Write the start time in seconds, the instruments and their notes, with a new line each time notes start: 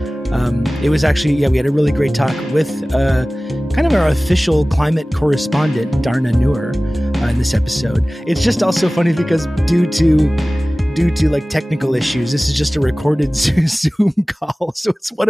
Already playing: ambient pad C#3 G#3 D#4 F4 C5, tine electric piano G#3 C#4 F4 C5
0.06 closed hi-hat, cabasa
0.25 analog synth bass G#1, closed hi-hat
0.46 analog synth bass C#2, closed hi-hat, cabasa
0.66 snare, closed hi-hat, cabasa
0.87 closed hi-hat, cabasa
1.06 kick, closed hi-hat
1.27 analog synth bass C#2, closed hi-hat, cabasa
1.47 kick, closed hi-hat, cabasa
1.68 closed hi-hat, cabasa
1.86 analog synth bass G#2, tine electric piano G#3 C#4 F4 C5, kick, closed hi-hat
2.08 analog synth bass A#2, closed hi-hat, cabasa
2.28 snare, closed hi-hat, cabasa
2.49 closed hi-hat, cabasa
2.69 analog synth bass G#2, closed hi-hat
2.89 analog synth bass C#2, closed hi-hat, cabasa
3.08 tine electric piano G#3 C#4 D#4 C5, kick, closed hi-hat, cabasa
3.30 closed hi-hat, cabasa
3.50 analog synth bass C#2, closed hi-hat
3.70 analog synth bass C#2, closed hi-hat, cabasa
3.90 snare, closed hi-hat, cabasa
4.11 closed hi-hat, cabasa
4.30 kick, closed hi-hat
4.52 analog synth bass C#2, closed hi-hat, cabasa
4.71 kick, closed hi-hat, cabasa
4.92 closed hi-hat, cabasa
5.12 kick, closed hi-hat
5.31 tine electric piano G#3 C#4 D#4 C5, closed hi-hat, cabasa
5.52 snare, closed hi-hat, cabasa
5.73 closed hi-hat, cabasa
5.93 analog synth bass C#3, kick, closed hi-hat
6.14 closed hi-hat, cabasa
6.32 analog synth bass C#2, ambient pad C#3 G#3 C5, tine electric piano G#3 C#4 F4 C5, kick, closed hi-hat, cabasa
6.54 closed hi-hat, cabasa
6.73 analog synth bass G#1, closed hi-hat
6.94 analog synth bass C#2, closed hi-hat, cabasa
7.15 snare, closed hi-hat, cabasa
7.35 closed hi-hat, cabasa
7.55 kick, closed hi-hat
7.76 analog synth bass C#2, closed hi-hat, cabasa
7.95 kick, closed hi-hat, cabasa
8.16 closed hi-hat, cabasa
8.35 analog synth bass G#2, tine electric piano G#3 C#4 F4 C5, kick, closed hi-hat
8.57 analog synth bass A#2, closed hi-hat, cabasa
8.76 snare, closed hi-hat, cabasa
8.97 closed hi-hat, cabasa
9.17 analog synth bass G#2, alto saxophone C#4, closed hi-hat
9.38 analog synth bass C#2, alto saxophone D#4, closed hi-hat, cabasa
9.56 tine electric piano G#3 C#4 D#4 C5, alto saxophone G#4, kick, closed hi-hat, cabasa
9.78 closed hi-hat, cabasa
9.98 analog synth bass C#2, closed hi-hat
10.19 analog synth bass C#2, alto saxophone G#4, closed hi-hat, cabasa
10.38 snare, closed hi-hat, cabasa
10.59 closed hi-hat, cabasa
10.79 alto saxophone G#4, kick, closed hi-hat
11.00 analog synth bass C#2, closed hi-hat, cabasa
11.20 kick, closed hi-hat, cabasa
11.41 closed hi-hat, cabasa
11.60 closed hi-hat
11.80 analog synth bass C#3, tine electric piano G#3 C#4 D#4 C5, closed hi-hat, cabasa
12.01 analog synth bass C#2, snare, closed hi-hat, cabasa
12.22 closed hi-hat, cabasa
12.41 analog synth bass C#2, kick, closed hi-hat
12.62 closed hi-hat, cabasa
12.81 analog synth bass C#2, tine electric piano G#3 C#4 F4 C5, ambient pad F4, kick, closed hi-hat, cabasa
13.03 closed hi-hat, cabasa
13.22 analog synth bass G#1, closed hi-hat
13.43 analog synth bass C#2, closed hi-hat, cabasa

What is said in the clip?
Um, it was actually yeah, we had a really great talk with uh, kind of our official climate correspondent Dharna Noor uh, in this episode. It's just also funny because due to due to like technical issues, this is just a recorded Zoom call, so it's one